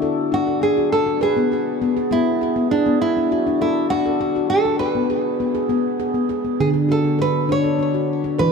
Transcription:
Already playing: E4
0.02 A4
0.32 D4 F#4
0.47 A4
0.62 D4 G#4
0.77 F#4
0.92 A4
1.07 D4
1.21 G#4 B4
1.37 B3
1.52 G#4
1.82 B3
1.97 G#4
2.11 B3 E4
2.41 G#4
2.56 B3
2.71 D4 G#4
2.86 B3
3.02 E4
3.17 D4
3.32 F#4
3.47 D4
3.61 E4 A4
3.90 D4 F#4
4.06 A4
4.21 D4
4.36 F#4
4.50 A4
4.65 D4
4.79 B4
4.95 B3
5.10 G#4
5.40 B3
5.55 G#4
5.69 B3
6.00 G#4
6.14 B3
6.29 G#4
6.44 B3
6.60 D3 G#4
6.74 D4
6.89 F#4 A4
7.04 D4
7.19 A4 B4
7.49 D4 C#5
7.64 A4
7.79 D4
7.94 F#4
8.24 D4
8.38 E3 B4

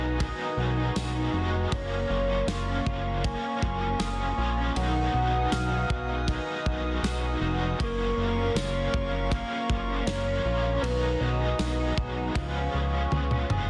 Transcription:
Already playing: B1 B2 D#3 F#3 G#3 D#4 F#4 B4 D#5 G#5 A#5 D#6 F#6 A#6
0.00 D#4
0.19 B2 D#3 F#3 G#3, kick, ride
0.25 D#4
0.39 D#4
0.57 B1 F#4
0.77 D#4
0.94 B1 F#4 C#6, snare, ride, tambourine
1.15 D#4
1.33 F1 G#3 D#4 F#4
1.39 F#3
1.53 D#4
1.70 F#1 F#2 C#3 A#3 A#4 C#5 F5 C#6, kick, ride
1.75 F3 A#3 C#4
1.91 C#4
2.10 F#1 F4
2.30 C#4
2.47 F#1 F4 F5, snare, ride, tambourine
2.67 C#4
2.86 F#1 F4, kick
3.06 C#4
3.24 C#3 F3 A#3 G#5, kick, ride
3.29 C#4
3.43 C#4
3.62 F#1 F4, kick
3.82 C#4
3.99 F#1 F4 D#6, snare, ride, tambourine
4.19 C#4
4.37 A#1 A#3 C#4 F4
4.43 F3
4.57 C#4
4.74 B1 B2 D#3 F#3 B4 F#5 G#5 D#6, ride
4.80 G#3 D#4
4.95 D#4
5.14 B1 F#4
5.33 D#4
5.52 B1 F#4 F5 F6, snare, ride, tambourine
5.71 D#4
5.90 B1 F#4, kick
6.09 D#4
6.27 B2 D#3 F#3 D#5, kick, ride
6.31 G#3 D#4
6.47 D#4
6.66 B1 F#4, kick
6.84 D#4
7.03 B1 F#4, snare, ride, tambourine
7.23 D#4
7.41 F1 G#3 D#4 F#4
7.46 F#3
7.60 D#4
7.78 F#1 F#2 C#3 A#3 A#4 F5 A#5 C#6, kick, ride
7.82 F3 A#3 A#4
7.86 C#4
7.98 C#4
8.17 F#1 F4
8.36 C#4
8.54 F#1 F4 C#5, snare, ride, tambourine
8.73 C#4
8.92 F#1 F4, kick
9.12 C#4
9.30 C#3 F3 A#3 F5, kick, ride
9.34 A#3 C#4
9.50 C#4
9.69 F#1 F4, kick
9.89 C#4
10.06 F#1 F4 C#5, snare, ride, tambourine
10.27 C#4
10.45 A#1 A#3 C#4 F4
10.51 F3
10.64 C#4
10.81 B1 B2 D#3 F#3 B4 G#5 D#6, ride
10.88 G#3 D#4
11.03 D#4
11.20 B1 F#4 D#5
11.41 D#4
11.59 B1 F#4, snare, ride, tambourine
11.80 D#4
11.97 B1 F#4, kick
12.17 D#4
12.34 C#2 C#3 F3 G#3 F5 C#6, kick, ride
12.38 B3 F4
12.56 C#4
12.74 C#2 G#4
12.94 C#4
13.11 C#2 G#4 G#5, high tom
13.31 C#4, mid tom
13.48 F1 B3 F4 G#4, mid tom
13.54 G#3

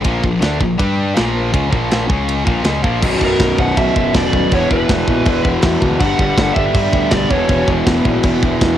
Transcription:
0.04 A#1 A#2 F3 A#3, kick, ride bell
0.23 A#1 A#2 F3, kick
0.40 D2 D3 A3 D4, snare, ride bell
0.60 A#1 A#2 F3, kick
0.78 G2 G3 D4 G4, kick, ride bell
1.15 A#1 A#2 F3 A#3, snare, ride bell
1.52 C#2 C#3 G#3 C#4, kick, ride bell
1.70 A#1 A#2 F3 A#3, kick
1.92 snare, ride bell
2.07 C#2 C#3 G#3 C#4, kick
2.29 ride bell
2.45 A#1 A#2 F3 A#3, kick
2.64 C#2 C#3 G#3 C#4, snare, ride bell
2.83 A#1 A#2 F3 A#3, kick
3.00 B0 B1 F#2 B2, kick, crash
3.04 B2
3.21 B0 B1 F#2 B2 A#4, kick
3.39 B0 B1 F#2 B2, kick, snare
3.58 B0 B1 F#2 B2 F#5, kick
3.77 B1 F#2 B2 E5, kick, crash
3.96 F#1 B1 F#2 B2, kick
4.14 E1 B1 F#2 B2 D5, kick, snare, crash
4.33 D#1 B1 F#2 B2, kick
4.51 E1 E2 B2 E3 C#5, kick, crash
4.70 E1 E2 B2 E3 B4, kick
4.89 E1 E2 B2 E3, kick, snare, crash
5.08 A#1 E2 B2 E3, kick
5.25 E1 E2 B2 E3, kick, crash
5.45 E1 E2 B2 E3, kick
5.62 E2 B2 E3, kick, snare, crash
5.82 D2 E2 B2 E3, kick
5.99 G1 G2 D3 G3 F#5, kick, crash
6.19 G1 G2 D3 G3, kick
6.37 G1 G2 D3 G3, kick, snare, crash
6.53 G1 G2 D3 E5, kick
6.58 G3
6.74 G2 D3 G3, kick, crash
6.93 D2 G2 D3 G3, kick
7.10 B1 G2 D3 G3 D5, kick, snare, crash
7.29 E1 E2 B2 E3 C#5, kick
7.49 E1 E2 B2 E3, kick, crash
7.68 E1 E2 B2 E3, kick
7.86 E1 E2 B2 E3, kick, snare, crash
8.05 A#1 E2 B2 E3, kick
8.23 E1 E2 B2 E3, kick, crash
8.43 E1 E2 B2 E3, kick
8.61 E2 B2 E3, kick, snare, crash

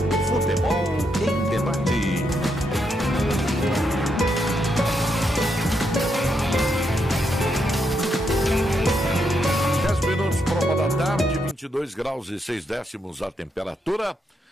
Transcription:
Already playing: F#1 E3 A3 E4 F#4 A4 C#5
0.12 A4, snare, cabasa
0.27 closed hi-hat, high conga
0.41 cabasa
0.57 kick, closed hi-hat, cabasa
0.70 B4, high conga, cabasa
0.86 closed hi-hat
0.99 kick, low conga, cabasa
1.15 snare, closed hi-hat, high conga, low conga, cabasa
1.27 A3 E4 F#4 C#5, cabasa
1.45 cabasa
1.57 C#2, high conga, cabasa
1.74 closed hi-hat, cabasa
1.84 F#3 B3 D#4 E4 F#4 B4 D#5, kick, cabasa
1.90 B4
2.02 closed hi-hat, high conga, cabasa
2.16 low conga, cabasa
2.31 closed hi-hat, low conga, cabasa
2.46 snare, cabasa
2.61 closed hi-hat, high conga, cabasa
2.74 kick, cabasa
2.91 closed hi-hat, cabasa
3.03 C#2, high conga, cabasa
3.19 closed hi-hat, low conga, cabasa
3.32 low conga, cabasa
3.48 snare, closed hi-hat, high conga, cabasa
3.62 F#2 G#4, cabasa
3.76 F#3 D#4 E4 C#5, kick, closed hi-hat, cabasa
3.90 C#2, high conga, cabasa
4.06 closed hi-hat, cabasa
4.16 A1 B2 C#3 A3 C#4 G#4, kick, closed hi-hat, cabasa
4.20 G#4 B4
4.48 low conga, cabasa
4.64 closed hi-hat, cabasa
4.77 C#5, snare, closed hi-hat, cabasa
4.93 closed hi-hat
5.07 cabasa
5.22 kick, closed hi-hat, cabasa
5.35 B4, closed hi-hat, cabasa
5.65 kick, low conga, cabasa
5.81 snare, closed hi-hat, low conga, cabasa
5.92 A3 C#4 G#4 B4 C#5, closed hi-hat, cabasa
6.11 cabasa
6.24 F1, cabasa
6.39 closed hi-hat, cabasa
6.49 E3 A3 E4 G4, kick, closed hi-hat, cabasa
6.53 G4 C5
6.68 closed hi-hat
6.82 cabasa
6.97 closed hi-hat, cabasa
7.11 snare, closed hi-hat, cabasa
7.27 closed hi-hat, cabasa
7.41 A4, cabasa
7.56 C2, closed hi-hat, cabasa
7.69 closed hi-hat, cabasa
7.98 low conga, cabasa
8.14 snare, closed hi-hat, cabasa
8.26 F1 A3 E4 G4 B4, closed hi-hat, cabasa
8.43 kick, cabasa
8.57 cabasa
8.73 closed hi-hat, cabasa
8.83 F#1 A3 E4 F#4 B4, kick, closed hi-hat, cabasa
8.87 F#4 C#5
9.15 low conga, cabasa
9.30 closed hi-hat, cabasa
9.44 C#5, snare, closed hi-hat, cabasa
9.59 closed hi-hat
9.73 cabasa
9.89 kick, closed hi-hat, cabasa
10.02 B4, closed hi-hat, cabasa
10.31 kick, low conga, cabasa
10.47 snare, closed hi-hat, low conga, cabasa
10.59 A3 E4 F#4 C#5, closed hi-hat, cabasa
10.77 cabasa
10.89 C#2, cabasa
11.06 closed hi-hat, cabasa
11.16 B2 F#3 D#4 D#5, kick, closed hi-hat, cabasa
11.20 E4 B4
11.34 closed hi-hat
11.48 cabasa

